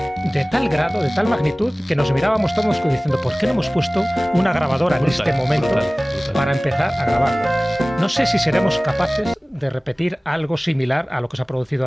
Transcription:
0.00 0.34 F#5 medium
0.16 0.45 F#2 medium
0.16 high conga soft
0.16 long guiro medium
0.35 0.52 F#5 medium
0.52 0.82 C#2 medium
0.52 0.78 C#4 medium
0.52 0.78 F#4 medium
0.52 0.79 A#4 medium
0.52 0.73 G#5 medium
0.52 high conga medium
0.52 short guiro medium
0.71 1.26 F#5 medium
0.71 short guiro medium
0.89 1.33 F#2 medium
0.89 high conga soft
0.89 long guiro medium
1.07 high conga medium
1.25 1.51 C#4 medium
1.25 1.51 F#4 medium
1.25 1.51 A#4 medium
1.25 high conga medium
1.25 short guiro medium
1.44 1.51 C#2 medium
1.44 short guiro medium
1.61 1.91 F#2 medium
1.61 high conga soft
1.61 long guiro medium
1.98 2.27 C#2 medium
1.98 2.24 C#4 medium
1.98 2.24 F#4 medium
1.98 2.24 A#4 medium
1.98 high conga medium
1.98 short guiro medium
2.17 short guiro medium
2.35 2.78 F2 medium
2.35 3.04 F5 loud
2.35 high conga soft
2.35 long guiro medium
2.70 2.96 C4 medium
2.70 2.96 F4 medium
2.70 2.97 A4 medium
2.70 high conga medium
2.70 short guiro medium
2.90 2.97 C2 medium
2.90 short guiro medium
3.08 3.37 F2 medium
3.08 3.25 C5 medium
3.08 high conga soft
3.08 long guiro medium
3.27 3.43 D#5 medium
3.43 3.73 C2 medium
3.43 3.69 C4 medium
3.43 3.69 F4 medium
3.43 3.69 C5 medium
3.43 3.51 D#5 medium
3.43 high conga medium
3.43 short guiro medium
3.62 4.86 F5 loud
3.62 short guiro medium
3.80 4.24 F2 medium
3.80 high conga soft
3.80 long guiro medium
4.16 4.42 C4 medium
4.16 4.42 F4 medium
4.16 4.42 A4 medium
4.16 high conga medium
4.16 short guiro medium
4.35 4.42 C2 medium
4.35 high conga medium
4.35 short guiro medium
4.53 4.82 F2 medium
4.53 high conga loud
4.53 long guiro medium
4.71 low conga medium
4.89 5.18 C2 medium
4.89 5.15 C4 medium
4.89 5.15 F4 medium
4.89 5.15 C5 medium
4.89 low conga medium
4.89 short guiro medium
5.07 low conga loud
5.07 short guiro medium
5.25 5.84 A#1 medium
5.25 5.42 F5 medium
5.25 cowbell loud
5.25 long guiro medium
5.44 5.61 F5 medium
5.61 5.87 C#4 medium
5.61 5.87 F4 medium
5.61 5.88 A#4 medium
5.61 5.99 D#5 medium
5.61 high conga medium
5.61 short guiro medium
5.81 short guiro medium
5.98 6.27 C#2 medium
5.98 6.34 C#5 medium
5.98 cowbell medium
5.98 long guiro medium
6.34 6.49 F#1 loud
6.34 6.60 C#4 medium
6.34 6.60 F4 medium
6.34 6.68 C#5 medium
6.34 6.60 C#5 medium
6.34 high conga medium
6.34 low timbale medium
6.34 short guiro medium
6.53 short guiro medium
6.71 7.29 F1 medium
6.71 6.88 F5 loud
6.71 cowbell medium
6.71 long guiro medium
6.88 7.94 F5 loud
7.06 7.32 C4 medium
7.06 7.33 F4 medium
7.06 7.33 A4 medium
7.06 high conga medium
7.06 short guiro medium
7.25 7.44 A4 medium
7.25 high conga medium
7.25 short guiro medium
7.44 7.73 A1 medium
7.44 7.81 C5 loud
7.44 cowbell medium
7.44 long guiro medium
7.79 7.95 C2 medium
7.79 8.05 C4 medium
7.79 8.05 F4 medium
7.79 8.05 A4 medium
7.79 8.05 C5 medium
7.79 high conga medium
7.79 low conga medium
7.79 short guiro medium
7.98 short guiro medium
8.15 8.74 A#1 medium
8.15 8.50 F5 loud
8.15 cowbell loud
8.15 long guiro medium
8.52 8.78 C#4 medium
8.52 8.78 F4 medium
8.52 8.78 A#4 medium
8.52 8.89 D#5 medium
8.52 high conga medium
8.52 short guiro medium
8.70 short guiro medium
8.88 9.18 C#2 medium
8.88 9.07 C#5 medium
8.88 cowbell medium
8.88 long guiro medium
9.06 9.24 D#5 loud
9.25 9.34 F2 loud
9.25 9.34 C#4 medium
9.25 9.34 F4 medium
9.25 9.34 A#4 medium
9.25 9.34 F5 medium
9.25 high conga medium
9.25 short guiro medium

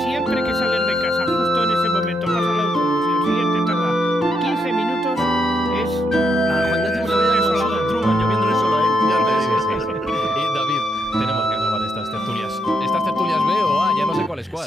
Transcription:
0.00 2.26 F2 medium
0.00 5.13 F3 medium
0.00 0.26 C4 soft
0.00 2.24 C4 medium
0.00 0.30 F4 medium
0.00 5.14 A4 medium
0.00 0.28 A5 medium
0.26 3.25 A3 medium
0.26 2.36 C4 soft
0.26 1.27 F4 medium
0.26 1.30 C5 medium
0.26 1.28 F6 medium
1.27 3.26 F4 medium
1.27 2.26 C5 medium
1.27 1.99 E6 medium
2.26 5.17 F3 medium
2.26 5.15 D4 medium
2.26 2.77 A4 medium
2.26 2.76 D6 medium
2.74 3.24 D4 medium
2.74 3.26 A4 medium
2.74 3.25 C6 medium
3.24 5.27 A3 medium
3.24 5.27 D4 medium
3.24 4.21 F4 medium
3.24 3.66 A4 medium
3.24 3.65 D6 medium
3.66 3.76 C5 medium
3.66 3.75 E6 medium
3.73 4.23 B4 medium
3.73 4.23 D6 medium
4.21 4.35 F4 medium
4.21 5.27 F4 medium
4.21 4.33 A5 loud
4.32 4.40 G4 medium
4.32 4.37 B5 medium
4.36 4.52 F4 medium
4.36 4.49 A5 loud
4.47 4.54 E4 medium
4.47 4.54 G5 medium
4.52 4.69 F4 medium
4.52 4.67 A5 medium
4.68 5.14 F4 medium
4.68 5.13 A5 medium
5.16 8.03 E2 loud
5.16 8.00 G3 medium
5.16 11.10 E4 medium
5.16 5.83 G4 medium
5.16 8.00 B4 medium
5.16 5.82 B5 loud
5.66 6.12 B3 medium
6.11 8.12 G3 medium
6.11 8.12 B3 medium
6.11 7.07 E4 medium
6.11 7.04 E5 medium
6.11 7.02 G6 loud
7.07 9.01 E4 medium
7.07 7.54 B4 medium
7.07 7.56 E6 loud
7.54 7.62 B4 medium
7.54 7.63 D6 medium
7.60 7.71 A4 medium
7.60 7.70 C6 medium
7.68 8.04 B4 medium
7.68 8.04 D6 medium
8.02 11.12 A2 medium
8.02 11.10 A3 medium
8.02 10.61 A4 medium
8.02 11.10 C5 medium
8.02 9.75 C6 loud
8.51 9.00 C4 medium
9.00 12.16 A3 soft
9.00 12.51 C4 medium
9.00 10.07 E4 medium
10.06 11.14 E4 medium
10.06 11.14 D6 loud
11.12 14.13 A2 medium
11.12 14.27 A3 medium
11.12 12.65 E4 medium
11.12 14.10 G4 medium
11.12 14.11 C5 medium
11.12 12.15 E6 medium
12.13 12.65 G3 soft
12.13 12.65 D6 medium
12.64 13.65 G3 soft
12.64 13.15 C4 soft
12.64 14.14 E4 medium
12.64 13.13 C6 medium
13.14 14.23 C4 soft
13.14 14.14 C6 medium
13.66 14.23 G3 soft
14.12 14.27 D3 medium
14.12 14.27 F4 medium
14.12 14.27 D5 medium
14.12 14.27 A5 medium

